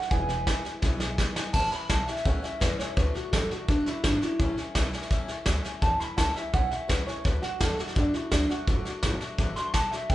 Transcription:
Already playing: steel-string acoustic guitar A3 C#4 E4, clean electric guitar F#5
0.02 snare
0.11 upright bass E1, steel-string acoustic guitar E2 B2 E3 G#3 B3 E4, clean electric guitar G#5, kick, snare
0.29 steel-string acoustic guitar E3 G#3 B3 E4, snare
0.47 steel-string acoustic guitar E3 G#3 B3 E4, kick, snare, hi-hat pedal
0.65 steel-string acoustic guitar E3 G#3 B3 E4, muted upright bass stroke, snare
0.82 upright bass B1, steel-string acoustic guitar E2 B2 E3 G#3 B3 E4, kick, snare
1.00 steel-string acoustic guitar E3 G#3 B3 E4, snare
1.18 steel-string acoustic guitar E3 G#3 B3 E4, kick, snare, hi-hat pedal
1.36 steel-string acoustic guitar E3 G#3 B3 E4, snare
1.53 upright bass A1, steel-string acoustic guitar A2 E3 A3 C#4 E4, clean electric guitar A5, kick, snare, crash
1.72 steel-string acoustic guitar A3 C#4 E4, clean electric guitar B5, muted upright bass stroke, snare
1.89 upright bass B1, steel-string acoustic guitar E3 A3 C#4 E4, clean electric guitar A5, kick, snare, hi-hat pedal
2.06 steel-string acoustic guitar A3 C#4 E4, clean electric guitar E5, muted upright bass stroke, snare
2.16 snare
2.25 upright bass C#2, steel-string acoustic guitar A2 E3 A3 C#4 E4, clean electric guitar F#5, kick, snare
2.42 steel-string acoustic guitar A3 C#4 E4, clean electric guitar E5, snare
2.60 upright bass E2, steel-string acoustic guitar E3 A3 C#4 E4, clean electric guitar B4, kick, snare, hi-hat pedal
2.79 steel-string acoustic guitar A3 C#4 E4, clean electric guitar C#5, muted upright bass stroke, snare
2.96 upright bass D2, steel-string acoustic guitar D3 A3 D4 F#4, clean electric guitar B4, kick, snare
3.14 steel-string acoustic guitar A3 D4 F#4, clean electric guitar F#4, muted upright bass stroke, snare
3.33 upright bass A1, steel-string acoustic guitar D3 A3 D4 F#4, clean electric guitar A4, kick, snare, hi-hat pedal
3.51 steel-string acoustic guitar A3 D4 F#4, clean electric guitar F#4, muted upright bass stroke, snare
3.68 upright bass F#1, steel-string acoustic guitar D3 A3 D4 F#4, clean electric guitar D4, kick, snare
3.86 steel-string acoustic guitar A3 D4 F#4, clean electric guitar E4, muted upright bass stroke, snare
4.04 upright bass G#1, steel-string acoustic guitar D3 A3 D4 F#4, clean electric guitar D4, kick, snare, hi-hat pedal
4.22 steel-string acoustic guitar A3 D4 F#4, clean electric guitar E4, muted upright bass stroke, snare
4.39 upright bass A1, steel-string acoustic guitar A2 E3 A3 C#4 E4, kick, snare
4.57 steel-string acoustic guitar A3 C#4 E4, muted upright bass stroke, snare
4.75 upright bass B1, steel-string acoustic guitar E3 A3 C#4 E4, kick, snare, hi-hat pedal
4.93 steel-string acoustic guitar A3 C#4 E4, muted upright bass stroke, snare
5.02 snare
5.10 upright bass C#2, steel-string acoustic guitar A2 E3 A3 C#4 E4, kick, snare
5.28 steel-string acoustic guitar A3 C#4 E4, muted upright bass stroke, snare
5.46 upright bass D2, steel-string acoustic guitar E3 A3 C#4 E4, kick, snare, hi-hat pedal
5.64 steel-string acoustic guitar A3 C#4 E4, muted upright bass stroke, snare
5.82 upright bass E2, steel-string acoustic guitar A2 E3 A3 C#4 E4, clean electric guitar A5, kick, snare
6.00 steel-string acoustic guitar A3 C#4 E4, clean electric guitar B5, muted upright bass stroke, snare
6.17 upright bass C#2, steel-string acoustic guitar E3 A3 C#4 E4, clean electric guitar A5, kick, snare, hi-hat pedal
6.35 steel-string acoustic guitar A3 C#4 E4, clean electric guitar E5, snare
6.53 upright bass B1, steel-string acoustic guitar A2 E3 A3 C#4 E4, clean electric guitar F#5, kick, snare
6.71 steel-string acoustic guitar A3 C#4 E4, clean electric guitar E5, muted upright bass stroke, snare
6.88 upright bass C#2, steel-string acoustic guitar E3 A3 C#4 E4, clean electric guitar B4, kick, snare, hi-hat pedal
7.06 steel-string acoustic guitar A3 C#4 E4, clean electric guitar C#5, muted upright bass stroke, snare
7.24 upright bass D2, steel-string acoustic guitar D3 A3 D4 F#4, clean electric guitar B4, kick, snare
7.42 steel-string acoustic guitar A3 D4 F#4, clean electric guitar F#4, muted upright bass stroke, snare
7.60 upright bass E2, steel-string acoustic guitar D3 A3 D4 F#4, clean electric guitar A4, kick, snare, hi-hat pedal
7.78 steel-string acoustic guitar A3 D4 F#4, clean electric guitar F#4, muted upright bass stroke, snare
7.87 snare
7.95 upright bass F#2, steel-string acoustic guitar D3 A3 D4 F#4, clean electric guitar D4, kick, snare
8.14 steel-string acoustic guitar A3 D4 F#4, clean electric guitar E4, muted upright bass stroke, snare
8.31 upright bass D2, steel-string acoustic guitar D3 A3 D4 F#4, clean electric guitar D4, kick, snare, hi-hat pedal
8.49 steel-string acoustic guitar A3 D4 F#4, clean electric guitar F#4, snare
8.67 upright bass F#1, steel-string acoustic guitar D3 A3 D4 F#4, kick, snare
8.85 steel-string acoustic guitar A3 D4 F#4, muted upright bass stroke, snare
9.03 upright bass G#1, steel-string acoustic guitar D3 A3 D4 F#4, kick, snare, hi-hat pedal
9.20 steel-string acoustic guitar A3 D4 F#4, muted upright bass stroke, snare
9.38 upright bass A1, steel-string acoustic guitar D3 A3 D4 F#4, kick, snare
9.56 steel-string acoustic guitar A3 D4 F#4, clean electric guitar C6, muted upright bass stroke, snare
9.74 upright bass B1, steel-string acoustic guitar D3 A3 D4 F#4, clean electric guitar A5, kick, snare, hi-hat pedal
9.91 steel-string acoustic guitar A3 D4 F#4, clean electric guitar E5, muted upright bass stroke, snare
10.10 upright bass A1, steel-string acoustic guitar A2 E3 A3 C#4 E4, clean electric guitar G5, kick, snare

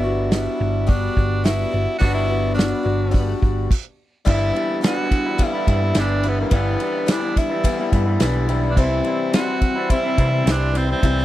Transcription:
Already playing: picked electric bass G1, clean electric guitar G3 B3 D4 F#4, tenor saxophone E4, tonewheel organ F#5 B5
0.03 steel-string acoustic guitar B3 D4 F#4
0.31 steel-string acoustic guitar G3 B3 D4 F#4, tenor saxophone E4, snare, open hi-hat
0.61 picked electric bass G1
0.87 steel-string acoustic guitar G3 B3 D4 F#4, tenor saxophone D4, kick, open hi-hat
1.17 picked electric bass G1, kick
1.44 steel-string acoustic guitar G3 B3 D4 F#4, tenor saxophone E4, snare, open hi-hat
1.71 picked electric bass G1, steel-string acoustic guitar B3 D4 F#4
1.98 picked electric bass G1, clean electric guitar G3 B3, tenor saxophone F#4, tonewheel organ F#5, kick, open hi-hat
2.03 clean electric guitar D4 F#4
2.14 tenor saxophone E4
2.28 steel-string acoustic guitar B3 D4 F#4
2.54 steel-string acoustic guitar G3 B3 D4 F#4, tenor saxophone D4, open hi-hat
2.59 snare
2.83 picked electric bass G1, steel-string acoustic guitar B3 D4 F#4
3.11 steel-string acoustic guitar G3 B3 D4 F#4, kick, open hi-hat
3.43 picked electric bass G1, kick
3.71 kick, crash
4.26 picked electric bass G1, clean electric guitar G2 D3 E3 G3 B3 E4, tonewheel organ G3 E5 B5, tenor saxophone E4, kick, crash
4.54 clean electric guitar E3 G3 B3 E4, ride
4.82 clean electric guitar G2 D3 E3 G3 B3 E4, snare, ride
4.86 tenor saxophone F#4
4.96 clean electric guitar E3 G3 B3 E4
5.11 muted clean electric guitar stroke, kick, ride
5.26 clean electric guitar E3 G3 B3 E4
5.38 steel-string acoustic guitar G2 D3 E3 G3 B3 E4, kick, ride
5.44 tenor saxophone E4
5.53 clean electric guitar E3 G3 B3 E4
5.67 picked electric bass G2, clean electric guitar E3 G3 B3 E4, kick, ride
5.82 clean electric guitar E3 G3 B3 E4
5.95 picked electric bass G1, clean electric guitar G2 D3 E3 G3, snare, ride
5.99 clean electric guitar B3 E4, tenor saxophone D4
6.23 clean electric guitar E3 G3 B3, ride
6.28 tenor saxophone B3, clean electric guitar E4
6.39 clean electric guitar E3 G3 B3 E4, tenor saxophone B3
6.51 picked electric bass G1, clean electric guitar G2 D3 E3 G3, tonewheel organ D5, kick, ride
6.55 clean electric guitar B3 E4
6.80 clean electric guitar E3 G3 B3, ride
6.84 clean electric guitar E4
7.08 clean electric guitar G2 D3 E3 G3 B3, tenor saxophone D4, steel-string acoustic guitar E4, snare, ride
7.12 clean electric guitar E4
7.23 clean electric guitar E3 G3 B3 E4
7.36 tenor saxophone E4, muted clean electric guitar stroke, kick, snare, ride
7.49 clean electric guitar E3 G3 B3 E4
7.64 steel-string acoustic guitar G2 D3 E3 G3 B3 E4, kick, ride
7.78 clean electric guitar E3 G3 B3 E4
7.92 picked electric bass G2, clean electric guitar E3 G3 B3 E4, kick, ride
8.05 clean electric guitar E3 G3 B3 E4
8.20 picked electric bass B1, clean electric guitar G2 D3 E3 G3 B3 E4, snare, ride
8.47 clean electric guitar E3 G3 B3 E4, ride
8.61 clean electric guitar E3 G3 B3 E4
8.71 tenor saxophone D4
8.75 picked electric bass C2, clean electric guitar C3 E3 G3 C4 E4, tenor saxophone E4, tonewheel organ E5 C6, kick, crash
9.04 clean electric guitar E3 G3 C4 E4, ride
9.32 clean electric guitar C3 E3 G3 C4 E4, tenor saxophone F#4, snare, ride
9.46 clean electric guitar G3 C4 E4
9.61 muted clean electric guitar stroke, kick, ride
9.75 clean electric guitar G3 C4 E4
9.90 steel-string acoustic guitar C3 E3 G3 C4 E4, tenor saxophone E4, kick, ride
10.03 clean electric guitar G3 C4 E4
10.17 picked electric bass C3, clean electric guitar E3 G3 C4 E4, kick, ride
10.31 clean electric guitar G3 C4 E4
10.44 picked electric bass C2, clean electric guitar C3 E3 G3 C4 E4, snare, ride
10.51 tenor saxophone D4
10.72 clean electric guitar E3 G3 C4 E4, ride
10.78 tenor saxophone C4
10.86 clean electric guitar G3 C4 E4
10.92 tenor saxophone C4
11.00 picked electric bass C2, clean electric guitar C3 E3 G3 C4 E4, kick, ride
11.04 steel-string acoustic guitar C3
11.18 snare

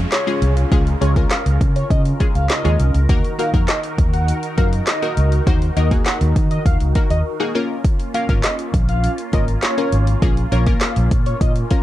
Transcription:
Already playing: supersaw synth C#3 C#4 F4 G#4, synth stab G#3 C#4 F4 G#4, downlifter
0.12 analog synth lead C#5, snare, clap, closed hi-hat
0.27 synth stab G#3 C#4 F4 G#4, closed hi-hat
0.42 fingered electric bass C2, closed hi-hat
0.57 closed hi-hat
0.72 fingered electric bass C#2, synth stab G#3 C#4 F4 G#4, supersaw synth A#4, kick, closed hi-hat
0.87 closed hi-hat
1.01 fingered electric bass C#2, synth stab G#3 C#4 F4 G#4, analog synth lead C#5, closed hi-hat
1.16 synth stab G#3 C#4 F4 A#4, kick, closed hi-hat
1.31 analog synth lead F5, snare, clap, closed hi-hat
1.46 fingered electric bass C#2, closed hi-hat
1.61 fingered electric bass C#3, kick, closed hi-hat
1.76 analog synth lead C#5, closed hi-hat
1.90 fingered electric bass C#3, analog synth lead D#5, kick, closed hi-hat
2.05 closed hi-hat
2.20 synth stab G#3 C#4 F4 G#4, kick, closed hi-hat
2.35 fingered electric bass C#2, analog synth lead F5, closed hi-hat
2.50 analog synth lead D#5, snare, clap, closed hi-hat
2.65 fingered electric bass D#2, synth stab G#3 C#4 F4 G#4, closed hi-hat
2.80 fingered electric bass C2, closed hi-hat
2.94 fingered electric bass C#2, closed hi-hat
3.09 fingered electric bass D#2, supersaw synth D#3 D#4 F#4, synth stab A#3 D#4 F#4 A#4, kick, closed hi-hat
3.24 closed hi-hat
3.39 synth stab A#3 D#4 F#4 A#4, analog synth lead F5, closed hi-hat
3.54 fingered electric bass F2, synth stab A#3 D#4 F#4 A#4, kick, closed hi-hat
3.68 analog synth lead D#5, snare, clap, closed hi-hat
3.83 closed hi-hat
3.98 fingered electric bass D#2, kick, closed hi-hat
4.13 analog synth lead F#5, closed hi-hat
4.28 closed hi-hat
4.43 closed hi-hat
4.57 fingered electric bass F#2, synth stab A#3 D#4 F#4 A#4, analog synth lead F5, kick, closed hi-hat
4.73 closed hi-hat
4.87 analog synth lead D#5, snare, clap, closed hi-hat
5.02 synth stab A#3 D#4 F#4 A#4, closed hi-hat
5.17 fingered electric bass C#2, closed hi-hat
5.32 closed hi-hat
5.47 fingered electric bass D#2, synth stab A#3 D#4 F#4 C5, kick, closed hi-hat
5.62 closed hi-hat
5.76 fingered electric bass D#2, synth stab A#3 D#4 F#4 A#4, analog synth lead D#5, closed hi-hat
5.91 synth stab A#3 D#4 F#4 G#4, kick, closed hi-hat
6.06 analog synth lead F#5, snare, clap, closed hi-hat
6.21 fingered electric bass D#2, closed hi-hat
6.36 fingered electric bass D#3, kick, closed hi-hat
6.51 analog synth lead D#5, closed hi-hat
6.66 fingered electric bass D#2, analog synth lead F5, kick, closed hi-hat
6.80 fingered electric bass C#2, closed hi-hat
6.95 synth stab A#3 D#4 F#4 A#4, kick, closed hi-hat
7.10 fingered electric bass D#2, analog synth lead D#5, closed hi-hat
7.40 synth stab A#3 D#4 F#4 G#4
7.55 synth stab A#3 C#4 F4 A#4, supersaw synth A#3 C#4 F4
7.84 kick, closed hi-hat
8.00 closed hi-hat
8.14 synth stab A#3 C#4 F4 A#4, analog synth lead F5, closed hi-hat
8.29 fingered electric bass G#1, synth stab A#3 C#4 F4 A#4, kick, closed hi-hat
8.44 analog synth lead D#5, snare, clap, closed hi-hat
8.59 closed hi-hat
8.74 fingered electric bass A#1, kick, closed hi-hat
8.89 analog synth lead F5, closed hi-hat
9.04 closed hi-hat
9.18 closed hi-hat
9.33 fingered electric bass G#1, synth stab A#3 C#4 F4 A#4, analog synth lead D#5, kick, closed hi-hat
9.48 closed hi-hat
9.63 analog synth lead C#5, snare, clap, closed hi-hat
9.78 synth stab A#3 C#4 F4 A#4, closed hi-hat
9.92 fingered electric bass G#1, closed hi-hat
10.07 closed hi-hat
10.22 fingered electric bass A#1, synth stab A#3 C#4 F4 G#4, kick, closed hi-hat
10.37 closed hi-hat
10.52 fingered electric bass A#1, synth stab A#3 C#4 F4 A#4, analog synth lead C#5, closed hi-hat
10.66 synth stab A#3 C#4 F4 A#4, kick, closed hi-hat
10.81 analog synth lead F5, snare, clap, closed hi-hat
10.96 fingered electric bass A#1, closed hi-hat
11.11 fingered electric bass A#2, kick, closed hi-hat
11.26 analog synth lead C#5, closed hi-hat
11.41 fingered electric bass A#2, analog synth lead D#5, kick, closed hi-hat
11.56 closed hi-hat
11.71 synth stab A#3 C#4 F4 A#4, kick, closed hi-hat

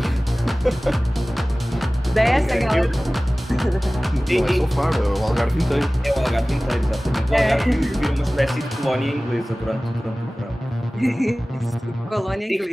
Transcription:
0.04 acid bass A#2, kick, clap, closed hi-hat
0.16 acid bass A#2, closed hi-hat
0.27 detuned saw bass A#1, acid bass A#2, closed hi-hat, open hi-hat
0.38 detuned saw bass A#1, acid bass A#2, closed hi-hat
0.49 acid bass A#3, kick, snare, clap, closed hi-hat
0.61 detuned saw bass F1, acid bass A#2, closed hi-hat
0.71 acid bass A#1, closed hi-hat, mid tom, open hi-hat
0.83 detuned saw bass F1, acid bass C3, snare, closed hi-hat
0.93 acid bass A#2, kick, clap, closed hi-hat
1.05 acid bass A#2, closed hi-hat
1.16 detuned saw bass A#1, acid bass A#3, snare, closed hi-hat, mid tom, open hi-hat
1.27 detuned saw bass A#1, acid bass A#2, snare, closed hi-hat
1.38 acid bass A#3, kick, snare, clap, closed hi-hat
1.50 detuned saw bass A#1, acid bass A#3, closed hi-hat, mid tom
1.60 acid bass A#2, open hi-hat
1.72 detuned saw bass A#1, acid bass A#2, closed hi-hat, mid tom
1.82 acid bass B2, kick, clap, closed hi-hat
1.94 acid bass B2, closed hi-hat
2.05 detuned saw bass B1, acid bass B2, closed hi-hat, open hi-hat
2.16 detuned saw bass B1, acid bass B2, snare, closed hi-hat
2.27 acid bass B3, kick, snare, clap, closed hi-hat
2.38 detuned saw bass B1, acid bass B2, closed hi-hat
2.49 acid bass B1, closed hi-hat, open hi-hat
2.61 detuned saw bass B1, acid bass C#3, closed hi-hat
2.71 acid bass B2, kick, clap, closed hi-hat
2.83 acid bass B2, closed hi-hat
2.93 detuned saw bass A1, acid bass B2, closed hi-hat, mid tom, open hi-hat
3.05 detuned saw bass F#1, acid bass B2, closed hi-hat
3.16 acid bass B3, kick, snare, clap, closed hi-hat
3.27 detuned saw bass B1, acid bass B2, closed hi-hat, mid tom
3.38 acid bass B1, snare, closed hi-hat, open hi-hat
3.50 detuned saw bass B1, acid bass C#3, closed hi-hat, mid tom
3.60 acid bass B2, kick, clap, closed hi-hat
3.72 acid bass B2, closed hi-hat
3.82 detuned saw bass B1, acid bass B2, closed hi-hat, open hi-hat
3.94 detuned saw bass B1, acid bass B2, closed hi-hat
4.04 acid bass B3, kick, snare, clap, closed hi-hat
4.16 detuned saw bass F#1, acid bass B2, closed hi-hat
4.27 acid bass B1, closed hi-hat, open hi-hat
4.38 detuned saw bass F#1, acid bass C#3, snare, closed hi-hat
4.49 acid bass B2, kick, clap, closed hi-hat
4.61 acid bass B2, closed hi-hat
4.71 detuned saw bass B1, acid bass B2, snare, closed hi-hat, mid tom, open hi-hat
4.83 detuned saw bass B1, acid bass B2, snare, closed hi-hat
4.93 acid bass B3, kick, snare, clap, closed hi-hat
5.05 detuned saw bass B1, acid bass B2, closed hi-hat, mid tom
5.16 acid bass B1, open hi-hat
5.27 detuned saw bass B1, acid bass C#3, closed hi-hat, mid tom
5.38 acid bass B2, kick, clap, closed hi-hat
5.50 acid bass B2, closed hi-hat
5.60 detuned saw bass B1, acid bass B2, closed hi-hat, open hi-hat
5.72 detuned saw bass B1, acid bass B2, snare, closed hi-hat
5.82 acid bass B3, kick, snare, clap, closed hi-hat
5.94 detuned saw bass B1, acid bass B2, closed hi-hat
6.05 acid bass B1, closed hi-hat, open hi-hat
6.16 detuned saw bass B1, acid bass C#3, snare, closed hi-hat
6.27 acid bass B2, kick, snare, clap, closed hi-hat
6.38 acid bass B2, closed hi-hat
6.49 detuned saw bass A1, acid bass B2, closed hi-hat, mid tom, open hi-hat
6.61 detuned saw bass F#1, acid bass B2, snare, closed hi-hat
6.71 acid bass B3, kick, snare, clap, closed hi-hat
6.83 detuned saw bass B1, acid bass B2, closed hi-hat, mid tom
6.93 acid bass B1, snare, closed hi-hat, open hi-hat
7.05 detuned saw bass B1, acid bass C#3, closed hi-hat, mid tom
7.16 acid bass B2, kick, clap, closed hi-hat
7.27 acid bass B2, closed hi-hat
7.38 detuned saw bass B1, acid bass B2, snare, closed hi-hat, open hi-hat
7.50 detuned saw bass B1, acid bass B2, closed hi-hat
7.60 acid bass B3, kick, snare, clap, closed hi-hat
7.72 detuned saw bass F#1, acid bass B2, snare, closed hi-hat
7.82 acid bass B1, closed hi-hat, mid tom, open hi-hat
7.94 detuned saw bass F#1, acid bass C#3, snare, closed hi-hat
8.05 acid bass B2, kick, clap, closed hi-hat
8.16 acid bass B2, closed hi-hat
8.27 detuned saw bass B1, acid bass D4, snare, closed hi-hat, mid tom, open hi-hat
8.38 detuned saw bass B1, acid bass B2, snare, closed hi-hat
8.49 acid bass B2, snare, clap, closed hi-hat
8.61 acid bass D4, closed hi-hat, mid tom
8.71 acid bass A2, snare, closed hi-hat, open hi-hat
8.83 acid bass D3, closed hi-hat, mid tom
8.93 acid bass A#2
9.05 acid bass A#2
9.16 acid bass A#2
9.27 acid bass A#2
9.38 acid bass A#3
9.49 acid bass A#2
9.60 acid bass A#1
9.72 acid bass C3
9.82 acid bass A#2
9.94 acid bass A#2
10.04 acid bass A#2
10.16 acid bass A#2
10.27 acid bass A#3
10.38 acid bass A#2
10.49 acid bass A#1
10.61 acid bass C3
10.71 acid bass A#2
10.83 acid bass A#2
10.93 acid bass A#2
11.05 acid bass A#2
11.15 acid bass A#3
11.27 acid bass A#2
11.38 acid bass A#1
11.49 acid bass C3
11.60 acid bass A#2
11.72 acid bass A#2
11.82 acid bass A#2
11.94 acid bass A#2
12.04 acid bass A#3
12.16 acid bass A#2
12.27 acid bass A#1
12.38 acid bass C3

